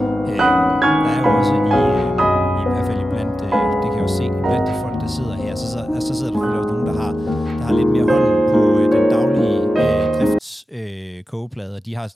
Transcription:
Already playing: G#1 G#2 F5 A#5 C#6 F6
0.00 B3
0.39 C#4 F#5 B5 D#6 F#6
0.82 D#3 G#5 C#6 F6 G#6
1.24 G#2 B4 F5 G#5 B5
1.71 B1 G#4 C#5 F5 G#5
2.18 F#2 D#5 G#5 B5 D#6
2.66 B3
3.10 C#4
3.52 G#3 B4 F5 G#5 B5
4.00 F#2
4.44 G#1 A#4 D#5 F#5 A#5
4.93 D#2
5.38 C4
5.88 D#4
6.34 G#3 G#5 C6
6.41 D#6 F#6
6.82 D#2
7.27 D#2
7.69 G#3 A#3 D#4 F4
8.08 G#4 C5
8.53 G#3 A#3 D#4 F4
8.92 A#4 C#5
9.36 G#3 A#3 D#4 F4
9.76 D#2 C5 D#5
10.21 G#3 C4 D#4

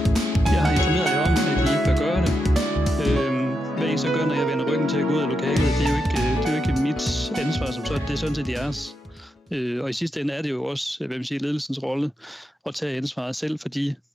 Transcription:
Already playing: A3 C#4 E4 G#4 C#5 E5
0.05 A1, kick, closed hi-hat
0.16 snare, clap, closed hi-hat, tambourine
0.35 A1, kick
0.45 D2 D3 G#3 D4 E4 F#4 G#4 C#5 G#5, kick, open hi-hat, tambourine
0.65 F#5, snare, closed hi-hat
0.76 E4 F#4 G#4 C#5, kick, closed hi-hat, tambourine
1.06 F#5, closed hi-hat, tambourine
1.25 D2, kick, closed hi-hat
1.37 G#3 D4 E4 F#4 C#5, snare, clap, closed hi-hat, tambourine
1.56 B1 E4 F#4 G#4 C#5
1.66 E5, clap, open hi-hat, tambourine
1.85 C#2, kick, closed hi-hat
1.97 muted fingered electric bass stroke, closed hi-hat
2.16 D2
2.26 G#3 D4 E4 F#4 E5, kick, snare, closed hi-hat, tambourine
2.46 C#2, kick, closed hi-hat
2.56 D5, snare, clap, closed hi-hat, tambourine
2.76 D2
2.86 kick, open hi-hat, tambourine
3.05 B1 G#3 D4 E4 F#4 G#4, snare, closed hi-hat
3.16 C#3 G#3 B3 C#5
3.77 B3 C#4 E4 G#4 C#5
4.06 B4
4.36 F#3 C#4 E4 A#4
4.67 A#3 C#4 E4 F#4 C#5
5.46 A#3 C#4 E4 F#4 C#5
5.56 B1 A3 B3 D4 A4, kick, closed hi-hat, crash
5.86 A5, closed hi-hat, tambourine
6.05 kick, closed hi-hat
6.15 A1 G#5, snare, clap, closed hi-hat, tambourine
6.35 B3 D4 F#4 A4 D5
6.45 F#5, open hi-hat, tambourine
6.65 A1, kick, closed hi-hat
6.76 closed hi-hat, tambourine
6.96 B3 F#4 A4 E5, muted fingered electric bass stroke
7.06 B1, kick, snare, closed hi-hat, tambourine
7.26 closed hi-hat
7.34 B3 F#4 A4 C#5 F#5, muted fingered electric bass stroke, snare, clap, closed hi-hat, tambourine
7.55 A1, kick
7.66 open hi-hat, tambourine
7.83 G#1 B3 F#4 A4 C#5 D5, snare, closed hi-hat
7.96 A1 A3 C#4 G#4, kick, closed hi-hat
8.15 A3 E4 G#4 C#5
8.27 closed hi-hat, tambourine
8.45 kick, closed hi-hat
8.56 G#1, snare, clap, closed hi-hat, tambourine
8.75 A3 C#4 G#4
8.86 A3 E4 G#4 B4, open hi-hat, tambourine
9.05 G#1, kick, closed hi-hat
9.17 kick, closed hi-hat, tambourine
9.35 A3 E4 G#4 C#5, muted fingered electric bass stroke
9.46 A1, kick, snare, closed hi-hat, tambourine
9.66 closed hi-hat
9.76 muted fingered electric bass stroke, snare, clap, closed hi-hat, tambourine
9.96 G#1
10.07 open hi-hat, tambourine
10.26 G#1, snare, closed hi-hat

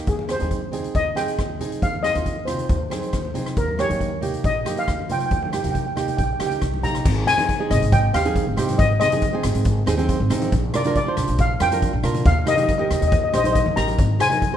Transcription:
0.07 D#2 G#4, kick, closed hi-hat
0.19 high conga
0.28 C4 D#4 G#4 C5, cross-stick, closed hi-hat
0.39 D#2 C4 D#4 G#4, closed hi-hat, high conga
0.51 kick, closed hi-hat
0.72 C4 D#4 G#4, closed hi-hat, low conga
0.84 closed hi-hat
0.95 D#2 D#5, kick, closed hi-hat
1.15 C4 D#4 G#4 G5, cross-stick, closed hi-hat, high conga
1.28 closed hi-hat
1.39 D#2, kick, cross-stick, closed hi-hat
1.59 C4 D#4 G#4, closed hi-hat, high conga, low conga
1.72 closed hi-hat
1.82 D#2 F5, kick, closed hi-hat
1.94 high conga
2.03 C4 D#4 G#4 D#5, cross-stick, closed hi-hat
2.14 D#2 C4 D#4 F4, closed hi-hat, high conga
2.26 kick, closed hi-hat
2.45 C4 D#4 F4 C5, cross-stick, closed hi-hat, low conga
2.54 C5
2.59 C5, closed hi-hat
2.69 D#2 C5, kick, closed hi-hat
2.77 C5
2.84 C5
2.90 C4 D#4 G#4 C5, cross-stick, closed hi-hat, high conga
3.00 C5, closed hi-hat
3.07 C5
3.13 D#2 C5, kick, cross-stick, closed hi-hat
3.22 C5, high conga
3.34 C4 D#4 G#4, closed hi-hat, high conga, low conga
3.46 cross-stick, closed hi-hat
3.57 D#2 A#4, kick, closed hi-hat
3.68 high conga
3.78 A#3 D#4 G4 C#5, cross-stick, closed hi-hat
3.88 D#2 A#3 D#4 G4, closed hi-hat, high conga
4.01 kick, closed hi-hat
4.21 A#3 D#4 G4, closed hi-hat, low conga
4.34 closed hi-hat
4.44 A#1 D#5, kick, closed hi-hat
4.65 A#3 D#4 G4, cross-stick, closed hi-hat, high conga
4.77 F5, closed hi-hat
4.88 D#2, kick, cross-stick, closed hi-hat
4.99 high conga
5.09 A#3 D#4 F4 G5, closed hi-hat, high conga, low conga
5.19 G5, closed hi-hat
5.26 G5
5.31 D#2 G5, kick, closed hi-hat
5.42 G5, high conga
5.50 A#3 D#4 G5, cross-stick, closed hi-hat
5.54 G4 G5
5.63 D#2 A#3 D#4 G4 G5, closed hi-hat, high conga, low conga
5.71 G5, kick, closed hi-hat
5.86 G5
5.96 A#3 D#4 G4, cross-stick, closed hi-hat, low conga
6.01 G5
6.08 G5, closed hi-hat
6.17 A#1 G5, kick, closed hi-hat
6.24 G5
6.33 G5
6.39 C#2 A#3 D#4 G4 G5, cross-stick, closed hi-hat, high conga
6.46 G5
6.51 closed hi-hat
6.62 C2, kick, cross-stick, closed hi-hat
6.74 high conga
6.83 A#1 A#3 D#4 G4 A#5, closed hi-hat, high conga, low conga
6.95 cross-stick, closed hi-hat
7.05 G#1, kick, crash
7.26 C4 D#4 G#4 G#5, cross-stick, closed hi-hat, low conga
7.37 C4 D#4 G#4, closed hi-hat, high conga
7.49 kick, closed hi-hat
7.59 C4 D#4 G#4
7.70 G#1 D#5, cross-stick, closed hi-hat, low conga
7.82 G#1, closed hi-hat
7.92 G5, kick, closed hi-hat
8.13 D#2 C4 D#4 G4 F5, cross-stick, closed hi-hat
8.25 C4 D#4 G#4, closed hi-hat, high conga
8.36 kick, closed hi-hat
8.47 G#1
8.57 G#2 C4 D#4 G4, cross-stick, closed hi-hat, low conga
8.69 closed hi-hat, high conga
8.78 G#1 D#5, kick, closed hi-hat
9.00 C4 D#4 G#4 D#5, cross-stick, closed hi-hat, low conga
9.11 C4 D#4 G#4, closed hi-hat, high conga
9.22 kick, closed hi-hat
9.33 C4 D#4 G#4
9.43 G#1, cross-stick, closed hi-hat, low conga
9.55 G#1, closed hi-hat
9.65 kick, closed hi-hat
9.86 D#2 C4 D#4 G#4, cross-stick, closed hi-hat
9.97 C4 D#4 G#4, closed hi-hat, high conga
10.09 C5, kick, closed hi-hat
10.20 G#1
10.30 A1 C4 D#4 G#4, cross-stick, closed hi-hat, low conga
10.42 closed hi-hat, high conga
10.52 A#1, kick, closed hi-hat
10.73 D4 F4 A#4 D5, cross-stick, closed hi-hat, low conga
10.84 D4 F4 A#4, closed hi-hat, high conga
10.95 D5, kick, closed hi-hat
11.06 D4 F4 C5
11.17 A#1, cross-stick, closed hi-hat, low conga
11.28 A#1, closed hi-hat
11.38 F5, kick, closed hi-hat
11.60 F2 D4 F4 A#4 G5, cross-stick, closed hi-hat
11.71 D4 F4 A#4, closed hi-hat, high conga
11.82 kick, closed hi-hat
11.93 A#1
12.03 A#2 D4 F4 A#4, cross-stick, closed hi-hat, low conga
12.15 closed hi-hat, high conga
12.26 D#2 F5, kick, closed hi-hat, low conga
12.46 D#4 G4 A#4 D#5, cross-stick, closed hi-hat, low conga
12.56 D#4 G4 A#4 D#5, closed hi-hat, high conga
12.63 D#5
12.69 D#5, kick, closed hi-hat
12.78 D#4 G4 A#4 D#5, high conga
12.85 D#5
12.90 D#2 D#5, cross-stick, closed hi-hat, low conga
13.01 D#2 D#5, closed hi-hat
13.07 D#5
13.12 kick, closed hi-hat
13.16 D#5
13.24 D#5
13.29 D#4 G4 D#5
13.34 A#1 C5 D#5, cross-stick, closed hi-hat
13.44 D#4 G4 C5 D#5, closed hi-hat, high conga
13.52 D#5, kick, closed hi-hat
13.59 D#5
13.66 D#2, high conga
13.76 A1 D#4 G4 A#4 A#5, cross-stick, closed hi-hat
13.88 closed hi-hat, high conga
13.98 G#1, kick, closed hi-hat
14.19 D#4 G#4 C5 G#5, cross-stick, closed hi-hat, low conga
14.30 D#4 G#4 A#4, closed hi-hat, high conga
14.42 kick, closed hi-hat
14.52 D#4 G#4

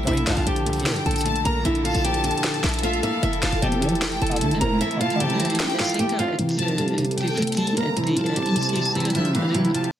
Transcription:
0.07 A#1 A#2 D3 E4 A4 E5, closed hi-hat
0.17 closed hi-hat
0.27 A#1 D3 F4 F5 A5, finger snap, snare, closed hi-hat
0.37 A#1, closed hi-hat
0.47 A#1 F3 G4 G5, closed hi-hat
0.56 closed hi-hat
0.66 C2 D3, closed hi-hat
0.73 closed hi-hat
0.80 closed hi-hat
0.86 D3 G5, finger snap, snare, closed hi-hat
0.96 closed hi-hat
1.06 A#1 D3 A4 A5, closed hi-hat
1.11 closed hi-hat
1.16 closed hi-hat
1.21 closed hi-hat
1.26 A3 A5, closed hi-hat
1.36 closed hi-hat
1.45 A#1 A#3 A#4 A#5, closed hi-hat
1.65 A#1 D3 E4 E5, closed hi-hat
1.75 closed hi-hat
1.85 D3 F4 F5 A5, closed hi-hat
1.95 A#1, closed hi-hat
2.05 F3 G4 G5, closed hi-hat
2.14 closed hi-hat
2.24 D3, closed hi-hat, open hi-hat
2.31 closed hi-hat
2.37 closed hi-hat
2.44 D3, finger snap, snare, closed hi-hat
2.54 closed hi-hat
2.64 A#1 D3 E4 E5, finger snap, snare, closed hi-hat
2.69 closed hi-hat
2.74 closed hi-hat
2.79 A3, closed hi-hat
2.83 F4 E5 F5, closed hi-hat
2.93 closed hi-hat
3.03 A#3 E4 E5 F5, closed hi-hat
3.23 F1 E3 A3 E4 E5, closed hi-hat
3.33 closed hi-hat
3.42 F1 E3 F4 F5 A5, finger snap, snare, closed hi-hat
3.52 F1, closed hi-hat
3.62 F1 F3 G4 G5, closed hi-hat
3.72 closed hi-hat
3.82 E3, closed hi-hat
3.89 closed hi-hat
3.95 closed hi-hat
4.02 E3 G5, finger snap, snare, closed hi-hat
4.12 closed hi-hat
4.21 F1 E3 A4 A5, closed hi-hat
4.27 closed hi-hat
4.31 closed hi-hat
4.36 closed hi-hat
4.41 C2 A3 A5, closed hi-hat
4.51 F1, closed hi-hat
4.61 F1 C4 A#4 A#5, closed hi-hat
4.81 E3 E4 E5, closed hi-hat
4.91 closed hi-hat
5.00 E3 F4 F5 A5, closed hi-hat
5.10 closed hi-hat
5.20 F3 G4 G5, closed hi-hat
5.30 closed hi-hat
5.40 E3, closed hi-hat, open hi-hat
5.45 closed hi-hat
5.50 closed hi-hat
5.55 closed hi-hat
5.59 E3 G5, finger snap, snare, closed hi-hat
5.70 closed hi-hat
5.79 E3 F4 F5, finger snap, snare, closed hi-hat
5.84 closed hi-hat
5.89 closed hi-hat
5.94 closed hi-hat
5.99 A3 G4 G5, closed hi-hat
6.09 closed hi-hat
6.19 C4 F4 F5, closed hi-hat
6.39 C3 E3 G3 C4 A4, closed hi-hat
6.49 closed hi-hat
6.58 C3 F3 F4 A5, closed hi-hat
6.68 closed hi-hat
6.78 E3 G3 G4, closed hi-hat
6.88 closed hi-hat
6.98 C3, closed hi-hat
7.05 closed hi-hat
7.11 closed hi-hat
7.17 C3 G5, closed hi-hat
7.28 closed hi-hat
7.37 C3 A3 A4, closed hi-hat
7.42 closed hi-hat
7.47 closed hi-hat
7.52 closed hi-hat
7.57 G3 A5, closed hi-hat
7.67 closed hi-hat
7.77 A3 A#3 A#4 A#5, closed hi-hat
7.97 C3 E3 E4, closed hi-hat
8.07 closed hi-hat
8.16 C3 F3 F4 A5, closed hi-hat
8.26 closed hi-hat
8.36 E3 G3 G4, closed hi-hat
8.46 closed hi-hat
8.56 C3, closed hi-hat
8.62 closed hi-hat
8.69 closed hi-hat
8.75 C3 G4, closed hi-hat
8.85 closed hi-hat
8.95 C3 E3 E4, closed hi-hat
9.00 closed hi-hat
9.05 closed hi-hat
9.10 closed hi-hat
9.15 F3 G3 F4 E5, closed hi-hat
9.25 closed hi-hat
9.35 E3 A3 E4 F5, closed hi-hat
9.54 C3 E3 E4, closed hi-hat
9.65 closed hi-hat
9.74 C3 F3 F4 A5, closed hi-hat
9.84 closed hi-hat

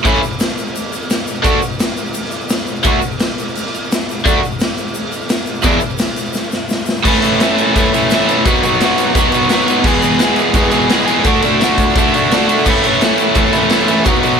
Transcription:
0.04 A2 E3 A3 C#4 E4, kick, crash, shaker
0.15 shaker
0.23 crash, shaker
0.32 shaker
0.40 snare, crash, shaker
0.49 shaker
0.58 crash, shaker
0.67 shaker
0.75 crash, shaker
0.92 crash, shaker
1.10 snare, crash, shaker
1.27 crash, shaker
1.43 D3 A3 D4 F#4, kick, crash, shaker
1.62 crash, shaker
1.72 shaker
1.79 snare, crash, shaker
1.97 crash, shaker
2.06 shaker
2.14 crash, shaker
2.24 snare
2.31 crash, shaker
2.41 shaker
2.49 snare, crash, shaker
2.66 crash, shaker
2.75 shaker
2.83 D3 A3 D4 F#4, kick, crash, shaker
3.02 crash, shaker
3.19 snare, crash, shaker
3.38 crash, shaker
3.55 crash, shaker
3.66 snare
3.75 crash, shaker
3.84 shaker
3.91 snare, crash, shaker
4.09 crash, shaker
4.19 shaker
4.24 D3 A3 D4 F#4, kick, crash, shaker
4.43 crash, shaker
4.51 shaker
4.60 snare, crash, shaker
4.78 crash, shaker
4.87 shaker
4.95 crash, shaker
5.12 crash, shaker
5.21 shaker
5.29 snare, crash, shaker
5.46 crash, shaker
5.55 shaker
5.62 E2 B2 E3 G#3 D4, kick, crash, shaker
5.67 E4
5.80 crash, shaker
5.98 snare, crash, shaker
6.16 crash, shaker
6.25 shaker
6.33 snare, shaker
6.43 shaker
6.52 snare, shaker
6.69 snare, shaker
6.79 shaker
6.86 snare, shaker
6.97 shaker
7.04 A2 E3 A3 C#4, kick, crash, shaker
7.08 E4
7.15 shaker
7.21 A3 C#4 E4, ride, shaker
7.33 shaker
7.40 E3 A3 C#4, snare, ride, shaker
7.44 E4
7.58 ride, shaker
7.75 A2 E3 A3 C#4, kick, ride, shaker
7.79 E4
7.85 shaker
7.93 A3 C#4 E4, ride, shaker
8.02 shaker
8.10 E3 A3 C#4, snare, ride, shaker
8.14 E4
8.27 C#4 E4, ride, shaker
8.32 A3
8.45 B2 F#3 B3 D#4 F#4, kick, ride, shaker
8.55 shaker
8.63 D#4 F#4, ride, shaker
8.67 B3
8.74 shaker
8.80 F#3 B3 D#4 F#4, snare, ride, shaker
8.98 ride, shaker
9.15 B2 F#3 B3 D#4, kick, ride, shaker
9.19 F#4
9.32 D#4 F#4, ride, shaker
9.37 B3
9.49 F#3 B3 D#4, snare, ride, shaker
9.53 F#4
9.61 shaker
9.67 D#4 F#4, ride, shaker
9.71 B3
9.82 E2 B2 E3 G#3, kick, crash, shaker
9.87 B3 G#4
9.95 shaker
10.00 G#3 B3 G#4, ride, shaker
10.04 E3
10.18 E3 G#3 B3, snare, ride, shaker
10.23 G#4
10.36 ride, shaker
10.53 E2 B2 E3 G#3 B3 G#4, kick, ride, shaker
10.70 E3 G#3 B3 G#4, ride, shaker
10.81 shaker
10.89 E3 G#3 B3, snare, ride, shaker
10.93 G#4
10.99 shaker
11.06 E3 G#3 B3 G#4, ride, shaker
11.23 D3 A3 D4, kick, ride, shaker
11.27 F#4
11.35 shaker
11.42 A3 D4 F#4, ride, shaker
11.59 D3 A3 D4, snare, ride, shaker
11.63 F#4
11.78 kick, ride, shaker
11.89 shaker
11.95 D3 A3 D4 F#4, kick, ride, shaker
12.13 A3 D4 F#4, ride, shaker
12.24 shaker
12.30 D3 A3 D4, snare, ride, shaker
12.34 F#4
12.41 shaker
12.47 A3 D4 F#4, ride, shaker
12.58 shaker
12.65 A2 E3 A3 C#4, kick, crash, shaker
12.70 E4
12.77 shaker
12.83 C#4 E4, ride, shaker
12.87 A3
12.93 shaker
13.01 E3 A3 C#4, snare, ride, shaker
13.05 E4
13.18 ride, shaker
13.35 A2 E3 A3 C#4, kick, ride, shaker
13.40 E4
13.46 shaker
13.53 C#4 E4, ride, shaker
13.58 A3
13.70 E3 A3 C#4, snare, ride, shaker
13.75 E4
13.80 shaker
13.88 C#4 E4, ride, shaker
13.92 A3
14.04 B2 F#3 B3 D#4, kick, ride, shaker
14.08 F#4
14.14 shaker
14.21 D#4 F#4, ride, shaker
14.25 B3

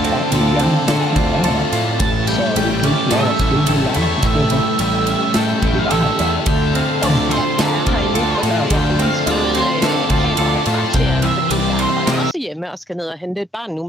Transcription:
Already playing: D2 D3 C4 F4 A4 D5 F5 D6
0.04 A3 C4, ride
0.32 D2 D3 F4 A4, ride
0.59 C4, ride
0.88 D3 A3 F4 A4, snare, ride
1.16 D2 C4 F4, kick, ride
1.44 D2 F4 A4, ride
1.73 A2 A3 F4 A4, snare, ride
2.00 A1 A2 E3 E5 G5 A5 C#6, kick, ride
2.27 G3 A3 G5, ride
2.56 A1 G3 G4, ride
2.83 C#4 D5, ride
3.11 A2 A3 E4 A4 E5, snare, ride
3.39 A1 C#4 E4, kick, ride
3.67 A1 E4 G4 A4, ride
3.94 E2 A3 E4 A4, ride
4.01 C#5
4.23 A1 A2 E3 E5, kick, ride
4.50 G3 A3, ride
4.79 A1 G3 G4 E5, ride
5.06 C#4 E5, ride
5.34 A2 A3 E4 A4 G5, snare, ride
5.62 A1 C#4 E4, kick, ride
5.79 F5
5.90 A1 E4 G4 A4 E5, ride
6.17 E2 A3 E4 A4, snare, ride
6.46 D2 D3 A3 D5 F5 G5 C6, kick, ride
6.73 A3 C4 F5, ride
7.02 D2 D3 F4 D5, ride
7.29 C4 C5, ride
7.58 D3 A3 F4 A4 D5, snare, ride
7.86 D2 C4 F4 D5, kick, ride
8.14 D2 F4 A4, ride
8.43 A2 A3 F4 A4, snare, ride
8.70 D2 D3 A3 G5, kick, ride
8.99 A3 C4 F5, ride
9.27 D2 D3 F4 D5, ride
9.55 C4 C5, ride
9.82 D3 A3 F4 A4 D5, snare, ride
10.10 D2 C4 F4 D5, kick, ride
10.37 D2 F4 A4, ride
10.66 A2 A3 F4 A4, snare, ride
10.93 C2 C3 E3 A#4 E5 G5, kick, ride
11.22 E3 A#3 E5, ride
11.51 C2 G3 G4 D5, ride
11.79 C4 C5, ride
12.06 C3 A#3 E4 A#4 E5, snare, ride

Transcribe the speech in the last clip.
er fra Liliana, og du er jo her. Så vil du ikke have lov at stille det live i stedet for? Du var her i hvert fald. Jo, jeg, jeg er her endnu. Grunden til, at jeg har lige slået øh, kameraet fra til jer, fordi jeg arbejder også hjemme og skal ned og hente et barn nu.